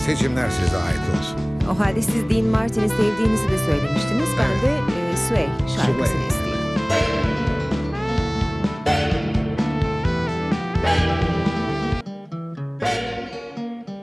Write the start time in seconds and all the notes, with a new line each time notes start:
Already playing: D2 D3 F#3 A3 C4 E4 A4
0.19 D2 D3 F#3 A3 D4 E4 B4, snare, closed hi-hat
0.43 C2 F#3 A3 C4 E4 F#4 A4, open hi-hat
0.66 D2 D3 F#3 A3 E4 F#4, kick, closed hi-hat
0.90 D2 F#3 A3 E4, kick, closed hi-hat
1.02 C4 A4
1.13 D3 F#3 A3 E4, snare, closed hi-hat
1.37 D2 A3 F#4, closed hi-hat
1.60 D2 D3 F#3 A3 E4, kick, closed hi-hat
1.84 D2 C4 A4, kick, closed hi-hat
2.07 D2 D3 F#3 A3 D4 E4 B4, snare, closed hi-hat
2.30 B1 F#3 A3 C4 E4 A4, kick, open hi-hat
2.54 C2 C3 G3 B3 E4 G4, kick, closed hi-hat
2.77 C2 G3 B3 E4 G4, closed hi-hat
2.90 D4 B4
3.00 C3 G3 B3 E4 F#4, snare, closed hi-hat
3.25 C2 B3 G4 C5, kick, closed hi-hat
3.48 C2 C3 G3 B3 E4 D5, kick, closed hi-hat
3.71 C2 D4 B4, kick, closed hi-hat
3.85 E5
3.95 C2 C3 G3 B3 E4 C5, snare, closed hi-hat
4.18 B1 G3 B3 D4 E4 B4 C5, open hi-hat
4.41 C2 C3 G3 B3 E4 G4 C5, kick, closed hi-hat
4.66 C2 B4, kick, closed hi-hat
4.78 D4 B4
4.88 C3 G3 B3 E4 F#4 A4, snare, closed hi-hat
5.12 C2 B3 G4, closed hi-hat
5.36 C2 C3 G3 B3 E4, kick, closed hi-hat
5.59 C2 E4 C5, kick, closed hi-hat
5.82 C2 C3 G3 B3 E4 B4 C5, snare, closed hi-hat
6.06 C2 G3 B3 E4 G4, kick, closed hi-hat
6.30 D2 D3 F#3 A3 E4 F#4 D5, kick, closed hi-hat
6.53 D2 F#3 A3 E4, closed hi-hat
6.65 C4 A4
6.76 D3 F#3 A3 E4 C5, snare, closed hi-hat
7.00 D2 A3 F#4, kick, closed hi-hat
7.23 D2 D3 F#3 A3 E4 B4, kick, closed hi-hat
7.47 D2 C4 A4, kick, closed hi-hat
7.70 D2 D3 F#3 A3 D4 E4 B4, snare, closed hi-hat
7.94 C2 F#3 A3 C4 E4 A4, open hi-hat
8.17 D2 D3 F#3 A3 E4 F#4, kick, closed hi-hat
8.41 D2, kick, closed hi-hat
8.52 C4 A4
8.64 D3 F#3 A3 E4, snare, closed hi-hat
8.88 D2 A3 F#4, closed hi-hat
9.11 D2 D3 F#3 A3 E4, kick, closed hi-hat
9.34 D2 C4 A4, kick, closed hi-hat
9.57 D2 D3 F#3 A3 D4 E4 A4 B4, snare, closed hi-hat
9.80 D2 F#3 A3 C4 E4 A4, kick, open hi-hat
10.04 E2 E3 G3 B3 E4 G4 B4, kick, closed hi-hat
10.27 E2 G3 B3 E4 A4, closed hi-hat
10.40 D4 B4
10.50 E3 G3 B3 E4 F#4 G4, snare, closed hi-hat
10.74 E2 B3 G4 A4, kick, closed hi-hat
10.97 E2 E3 G3 B3 E4 G4, kick, closed hi-hat
11.21 E2 C4 A4, kick, closed hi-hat
11.43 E2 E3 G3 B3 E4 B4, snare, closed hi-hat
11.67 D2 G3 B3 C4 E4 A4, open hi-hat
11.92 kick, crash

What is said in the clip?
seçimler size ait olsun. O halde siz Dean Martin'i sevdiğinizi de söylemiştiniz. Ben Evet. de e, Sway şarkısını Sway, isteyeyim. evet.